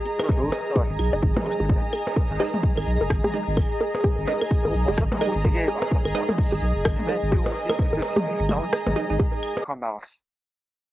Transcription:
Already playing: G#4 D#5 A#5
0.06 open hi-hat
0.19 percussion blips, claves
0.29 G#4, kick
0.43 G#1
0.52 A#4, open hi-hat, percussion blips
0.76 G#4, kick
0.90 G#1
0.99 B1 F#4, open hi-hat, claves
1.13 F#1 D#5, open hi-hat
1.23 G#1 D#4, kick
1.37 F#4, mid tom, percussion blips
1.46 open hi-hat
1.60 G#1 G#4
1.70 kick
1.93 A#4, open hi-hat, claves
2.07 percussion blips
2.16 A#4, kick
2.30 G#1
2.40 G#3 D#4 G#4 D#5, open hi-hat, percussion blips
2.54 mid tom
2.63 kick
2.77 G#1 A#4, claves
2.87 B1, open hi-hat
3.01 F#1 A#4
3.10 G#1, kick, cross-stick
3.24 G#4, mid tom
3.34 G#3 D#4 D#5, open hi-hat
3.48 G#1
3.57 A#4, kick, claves
3.80 A#4, open hi-hat
3.95 percussion blips
4.04 G#4, kick
4.18 G#1
4.27 G#3 D#4 D#5, open hi-hat, percussion blips
4.41 A#4, claves
4.51 kick
4.65 G#1 A#4
4.74 B1, open hi-hat
4.88 F#1 G#4
4.98 G#1, kick, cross-stick
5.12 mid tom, percussion blips
5.21 G#3 D#4 A#4 D#5, open hi-hat, claves
5.35 G#1
5.45 A#4, kick
5.68 G#4, open hi-hat
5.82 percussion blips
5.91 kick
6.05 G#1 A#4, claves
6.15 G#3 D#4 D#5, open hi-hat, percussion blips
6.29 A#4, mid tom
6.38 kick
6.52 G#1 G#4
6.62 B1, open hi-hat
6.76 F#1
6.85 G#1 A#4, kick, cross-stick, claves
6.99 mid tom
7.09 G#3 D#4 A#4 D#5, open hi-hat
7.23 G#1
7.32 G#4, kick
7.46 percussion blips
7.55 open hi-hat
7.70 A#4, percussion blips, claves
7.79 kick
7.93 G#1 A#4, open hi-hat
8.02 open hi-hat, percussion blips
8.16 G#4, mid tom
8.40 G#1
8.49 F#1 G#4, open hi-hat, mid tom, claves
8.63 open hi-hat
8.73 B4, cross-stick
8.87 G#1, mid tom, percussion blips
8.96 G#3 D#4 G#4 D#5, open hi-hat
9.10 G#1 G#3 D#4 D#5
9.20 G#4, kick, closed hi-hat
9.43 open hi-hat, claves
9.57 closed hi-hat, percussion blips

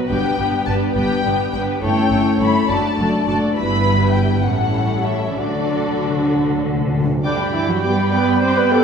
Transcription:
Already playing: B3
0.09 G1 G2 G3 B3 D4 G4 B4 G5
0.38 G1 G2 B3 D4 G4 B4
0.66 G1 G2 B3 D4 G4 B4 A5
0.94 G1 G2 B3 D4 G4 B4 G5
1.23 G1 G2 B3 D4 G4 B4
1.52 G1 G2 B3 D4 G4 B4 G5
1.82 G1 G2 A3 C#4 E4 A4 C#5 G5
2.11 G1 G2 A3 E4 A4 C#5
2.39 G1 G2 A3 E4 A4 C#5 B5
2.68 F#1 F#2 A3 D4 F#4 A4 D5 A5
2.98 F#1 F#2 A3 F#4 A4 D5
3.27 F#1 F#2 A3 F#4 A4 D5 A5
3.56 G1 G2 E3 G3 B3 E4 B4 B5
4.02 D4
4.15 G5
4.45 A1 A2 G3 C#4 E4 A4 F#5
5.06 E5
5.38 D2 D3 F#3 D4 F#4 A4 D5
5.46 D3
5.55 D3
5.62 D3
5.70 D3
5.79 D3
5.87 D3
5.94 D3
6.03 D3
6.10 D3
6.18 D3
6.25 D3
6.33 D3
6.41 D3
6.49 D3
6.57 D3
6.65 D3
6.73 D3
6.81 D3
6.88 D3
6.96 D3
7.04 D3
7.12 D3
7.24 G2 D3 G3 D4 D5 G5 B5 D6
7.39 D5 G5 B5
7.53 E3 E4 D5 G5 D6
7.68 F#3 F#4 D5 G5 B5
7.82 G3 B3 G4 D5 G5 D6
7.99 D5 G5 B5
8.13 B3 B4 D5 G5 D6
8.28 D5 G5 B5
8.42 C4 C5 D5 G5 D6
8.56 B3 B4 D5 G5 B5
8.70 G3 A3 B3 A4 D5 G5 D6

